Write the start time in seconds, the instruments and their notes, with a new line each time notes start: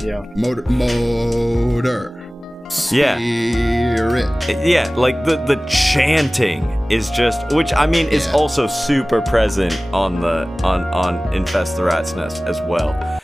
Already playing: 808-style bass F1, tine electric piano F3 C4 D#4 G#4 F5
0.00 closed hi-hat
0.44 closed hi-hat
0.65 808-style bass F1, tine electric piano F3 C4 D#4 G#4 A#4, kick
0.89 clap, closed hi-hat
1.32 closed hi-hat
1.54 808-style bass F1, tine electric piano F3 C4 D#4 G#4 D#5, kick
2.21 tine electric piano C5
2.43 tine electric piano D#5
2.65 tine electric piano F5 C6
2.87 tine electric piano G#5 A#5
3.09 tine electric piano G#5 A#5
3.31 tine electric piano F5
3.52 808-style bass D#2, tine electric piano D#3 A#3 C#4 F#4 F5, harmonium D#3 A#3 C#4 F#4, soft synth lead F5, kick, closed hi-hat
3.97 closed hi-hat
4.18 808-style bass D#2, tine electric piano D#3 A#3 C#4 F#4 C#5, soft synth lead D#5, kick
4.41 soft synth lead C#5, clap, closed hi-hat
4.84 tine electric piano D#3 A#3 C#4 F#4 F5, closed hi-hat
5.08 soft synth lead D#5
5.29 closed hi-hat
5.73 808-style bass D#2, tine electric piano D#3 A#3 C#4 F4 F#5, soft synth lead F#5, kick, closed hi-hat
5.81 tine electric piano F#4
5.96 cross-stick
6.18 808-style bass F#2, clap, closed hi-hat
6.61 808-style bass A#1, tine electric piano A#2 A#3 C#4 G#4 C5, harmonium G#3, kick
7.06 soft synth lead F5, closed hi-hat
7.50 closed hi-hat
7.71 808-style bass A#1, tine electric piano A#2 A#3 C#4 G#4 C#5, soft synth lead D#5, kick
7.94 soft synth lead C#5, clap, closed hi-hat
8.17 808-style bass C2
8.37 tine electric piano A#2 A#3 C#4 G#4 C5, soft synth lead F5, closed hi-hat
8.82 closed hi-hat
9.26 808-style bass A#1, tine electric piano A#2 A#3 C#4 G#4 C5, kick, closed hi-hat
9.48 cross-stick
9.71 clap, closed hi-hat
10.14 tine electric piano A#2 A#3 C#4 G#4 C5
10.58 808-style bass D#2, tine electric piano D#3 A#3 F4 F#4 C#5, harmonium D#3 F#3, soft synth lead F5, kick, closed hi-hat
11.03 closed hi-hat
11.24 808-style bass D#2, tine electric piano D#3 A#3 F4 F#4 C#5, soft synth lead D#5, kick
11.47 soft synth lead C#5, clap, closed hi-hat
11.90 tine electric piano D#3 A#3 F4 F#4 C#5, closed hi-hat
12.15 soft synth lead D#5
12.35 closed hi-hat
12.79 808-style bass D#2, tine electric piano D#3 A#3 D#4 F#4 D5, soft synth lead F#5, kick, closed hi-hat
12.88 tine electric piano D#5
13.01 cross-stick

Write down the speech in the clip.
Yeah. Motor. Motor. yeah, yeah. Like the the chanting is just, which I mean is Yeah. also super present on the on on infest the rat's nest as well,